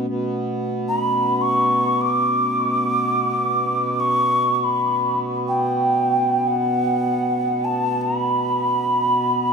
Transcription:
0, 0, Header, 1, 4, 480
1, 0, Start_track
1, 0, Key_signature, 2, "minor"
1, 0, Tempo, 500000
1, 9148, End_track
2, 0, Start_track
2, 0, Title_t, "Ocarina"
2, 0, Program_c, 0, 79
2, 848, Note_on_c, 0, 83, 79
2, 1355, Note_on_c, 0, 85, 84
2, 1369, Note_off_c, 0, 83, 0
2, 1930, Note_on_c, 0, 86, 88
2, 1944, Note_off_c, 0, 85, 0
2, 3837, Note_on_c, 0, 85, 85
2, 3852, Note_off_c, 0, 86, 0
2, 4364, Note_off_c, 0, 85, 0
2, 4364, Note_on_c, 0, 85, 51
2, 4452, Note_on_c, 0, 83, 70
2, 4467, Note_off_c, 0, 85, 0
2, 4978, Note_off_c, 0, 83, 0
2, 5261, Note_on_c, 0, 79, 73
2, 6214, Note_on_c, 0, 78, 75
2, 6228, Note_off_c, 0, 79, 0
2, 7338, Note_on_c, 0, 81, 73
2, 7352, Note_off_c, 0, 78, 0
2, 7691, Note_on_c, 0, 83, 80
2, 7705, Note_off_c, 0, 81, 0
2, 9148, Note_off_c, 0, 83, 0
2, 9148, End_track
3, 0, Start_track
3, 0, Title_t, "Singing bowl"
3, 0, Program_c, 1, 14
3, 0, Note_on_c, 1, 57, 45
3, 0, Note_on_c, 1, 61, 49
3, 558, Note_off_c, 1, 57, 0
3, 583, Note_off_c, 1, 61, 0
3, 9148, End_track
4, 0, Start_track
4, 0, Title_t, "Harmonium"
4, 0, Program_c, 2, 20
4, 73, Note_on_c, 2, 47, 52
4, 9148, Note_off_c, 2, 47, 0
4, 9148, End_track
0, 0, End_of_file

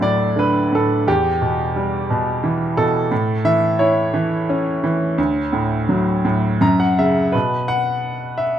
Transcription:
0, 0, Header, 1, 2, 480
1, 0, Start_track
1, 0, Key_signature, 2, "major"
1, 0, Tempo, 688863
1, 744, Time_signature, 3, 2, 24, 8
1, 3610, Tempo, 715990
1, 5893, End_track
2, 0, Start_track
2, 0, Title_t, "Grand piano"
2, 0, Program_c, 0, 0
2, 0, Control_c, 0, 64, 127
2, 0, Note_on_c, 0, 38, 54
2, 0, Note_on_c, 0, 45, 41
2, 0, Note_on_c, 0, 54, 46
2, 0, Note_on_c, 0, 69, 72
2, 0, Note_on_c, 0, 76, 76
2, 8, Note_off_c, 0, 45, 0
2, 8, Note_on_c, 0, 45, 53
2, 17, Note_on_c, 0, 74, 80
2, 243, Note_off_c, 0, 74, 0
2, 251, Note_on_c, 0, 50, 49
2, 270, Note_on_c, 0, 71, 70
2, 493, Note_off_c, 0, 45, 0
2, 504, Note_on_c, 0, 45, 50
2, 515, Note_off_c, 0, 71, 0
2, 522, Note_off_c, 0, 69, 0
2, 522, Note_on_c, 0, 69, 68
2, 718, Note_off_c, 0, 54, 0
2, 719, Note_off_c, 0, 38, 0
2, 727, Note_off_c, 0, 50, 0
2, 739, Note_off_c, 0, 45, 0
2, 739, Note_off_c, 0, 69, 0
2, 748, Note_on_c, 0, 40, 57
2, 752, Control_c, 0, 64, 0
2, 752, Note_on_c, 0, 67, 75
2, 757, Note_off_c, 0, 76, 0
2, 885, Control_c, 0, 64, 127
2, 988, Note_on_c, 0, 47, 47
2, 1227, Note_on_c, 0, 55, 53
2, 1455, Note_off_c, 0, 47, 0
2, 1465, Note_on_c, 0, 47, 57
2, 1697, Note_on_c, 0, 52, 55
2, 1925, Note_off_c, 0, 47, 0
2, 1933, Note_on_c, 0, 69, 77
2, 1936, Note_on_c, 0, 47, 55
2, 1972, Note_off_c, 0, 67, 0
2, 2142, Note_off_c, 0, 55, 0
2, 2144, Note_off_c, 0, 40, 0
2, 2155, Note_off_c, 0, 52, 0
2, 2164, Note_off_c, 0, 47, 0
2, 2170, Note_on_c, 0, 45, 63
2, 2179, Control_c, 0, 64, 0
2, 2319, Control_c, 0, 64, 127
2, 2402, Note_on_c, 0, 52, 52
2, 2405, Note_on_c, 0, 76, 87
2, 2420, Note_off_c, 0, 69, 0
2, 2642, Note_on_c, 0, 73, 73
2, 2644, Note_on_c, 0, 64, 57
2, 2650, Note_off_c, 0, 76, 0
2, 2873, Note_off_c, 0, 52, 0
2, 2883, Note_on_c, 0, 52, 58
2, 3131, Note_on_c, 0, 61, 56
2, 3360, Note_off_c, 0, 52, 0
2, 3370, Note_on_c, 0, 52, 60
2, 3581, Note_off_c, 0, 45, 0
2, 3581, Note_off_c, 0, 64, 0
2, 3598, Note_off_c, 0, 61, 0
2, 3604, Note_off_c, 0, 52, 0
2, 3610, Note_on_c, 0, 38, 70
2, 3618, Control_c, 0, 64, 0
2, 3752, Control_c, 0, 64, 127
2, 3842, Note_on_c, 0, 45, 56
2, 4085, Note_on_c, 0, 54, 56
2, 4316, Note_off_c, 0, 45, 0
2, 4326, Note_on_c, 0, 45, 61
2, 4544, Note_off_c, 0, 73, 0
2, 4546, Note_off_c, 0, 38, 0
2, 4558, Note_off_c, 0, 54, 0
2, 4565, Note_off_c, 0, 45, 0
2, 4568, Note_on_c, 0, 42, 73
2, 4573, Note_on_c, 0, 82, 69
2, 4582, Control_c, 0, 64, 0
2, 4688, Note_off_c, 0, 82, 0
2, 4693, Note_on_c, 0, 78, 72
2, 4703, Control_c, 0, 64, 127
2, 4809, Note_off_c, 0, 78, 0
2, 4819, Note_on_c, 0, 49, 58
2, 4821, Note_on_c, 0, 76, 73
2, 5044, Note_off_c, 0, 42, 0
2, 5044, Note_off_c, 0, 76, 0
2, 5046, Note_on_c, 0, 71, 69
2, 5053, Note_off_c, 0, 49, 0
2, 5062, Note_on_c, 0, 47, 53
2, 5069, Control_c, 0, 64, 0
2, 5173, Control_c, 0, 64, 127
2, 5274, Note_off_c, 0, 71, 0
2, 5287, Note_on_c, 0, 78, 84
2, 5752, Note_on_c, 0, 76, 75
2, 5780, Note_off_c, 0, 78, 0
2, 5893, Note_off_c, 0, 47, 0
2, 5893, Note_off_c, 0, 76, 0
2, 5893, End_track
0, 0, End_of_file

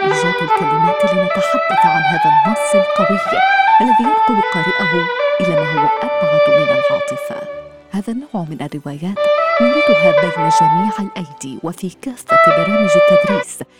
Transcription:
0, 0, Header, 1, 2, 480
1, 0, Start_track
1, 0, Tempo, 798935
1, 54, Time_signature, 2, 2, 24, 8
1, 1496, Tempo, 774194
1, 3896, Tempo, 801068
1, 5816, Tempo, 781250
1, 8195, End_track
2, 0, Start_track
2, 0, Title_t, "Erhu"
2, 0, Program_c, 0, 110
2, 0, Note_on_c, 0, 67, 85
2, 66, Note_on_c, 0, 71, 95
2, 75, Note_off_c, 0, 67, 0
2, 292, Note_off_c, 0, 71, 0
2, 296, Note_on_c, 0, 69, 82
2, 333, Note_on_c, 0, 67, 68
2, 342, Note_off_c, 0, 69, 0
2, 375, Note_on_c, 0, 69, 79
2, 384, Note_off_c, 0, 67, 0
2, 528, Note_on_c, 0, 74, 92
2, 537, Note_off_c, 0, 69, 0
2, 781, Note_on_c, 0, 76, 80
2, 790, Note_off_c, 0, 74, 0
2, 810, Note_on_c, 0, 74, 68
2, 819, Note_off_c, 0, 76, 0
2, 862, Note_on_c, 0, 76, 82
2, 871, Note_off_c, 0, 74, 0
2, 1025, Note_on_c, 0, 79, 90
2, 1034, Note_off_c, 0, 76, 0
2, 1065, Note_on_c, 0, 81, 79
2, 1074, Note_off_c, 0, 79, 0
2, 1116, Note_on_c, 0, 79, 97
2, 1125, Note_off_c, 0, 81, 0
2, 1268, Note_on_c, 0, 81, 89
2, 1277, Note_off_c, 0, 79, 0
2, 1470, Note_on_c, 0, 76, 59
2, 1479, Note_off_c, 0, 81, 0
2, 1511, Note_on_c, 0, 74, 90
2, 1521, Note_off_c, 0, 76, 0
2, 1747, Note_on_c, 0, 76, 84
2, 1756, Note_off_c, 0, 74, 0
2, 1982, Note_off_c, 0, 76, 0
2, 1984, Note_on_c, 0, 79, 101
2, 2231, Note_on_c, 0, 81, 87
2, 2240, Note_off_c, 0, 79, 0
2, 2459, Note_on_c, 0, 69, 84
2, 2468, Note_off_c, 0, 81, 0
2, 2696, Note_on_c, 0, 71, 91
2, 2705, Note_off_c, 0, 69, 0
2, 3170, Note_on_c, 0, 74, 81
2, 3179, Note_off_c, 0, 71, 0
2, 3290, Note_off_c, 0, 74, 0
2, 3299, Note_on_c, 0, 74, 75
2, 3411, Note_on_c, 0, 71, 85
2, 3420, Note_off_c, 0, 74, 0
2, 3530, Note_on_c, 0, 69, 74
2, 3540, Note_off_c, 0, 71, 0
2, 3650, Note_on_c, 0, 74, 88
2, 3659, Note_off_c, 0, 69, 0
2, 4610, Note_off_c, 0, 74, 0
2, 5581, Note_on_c, 0, 74, 82
2, 5702, Note_on_c, 0, 76, 89
2, 5711, Note_off_c, 0, 74, 0
2, 5817, Note_on_c, 0, 74, 110
2, 5826, Note_off_c, 0, 76, 0
2, 6188, Note_on_c, 0, 71, 84
2, 6198, Note_off_c, 0, 74, 0
2, 6303, Note_off_c, 0, 71, 0
2, 6311, Note_on_c, 0, 69, 80
2, 6641, Note_off_c, 0, 69, 0
2, 7492, Note_on_c, 0, 76, 98
2, 7620, Note_on_c, 0, 74, 86
2, 7629, Note_off_c, 0, 76, 0
2, 7736, Note_off_c, 0, 74, 0
2, 7755, Note_on_c, 0, 74, 102
2, 8107, Note_on_c, 0, 71, 82
2, 8116, Note_off_c, 0, 74, 0
2, 8195, Note_off_c, 0, 71, 0
2, 8195, End_track
0, 0, End_of_file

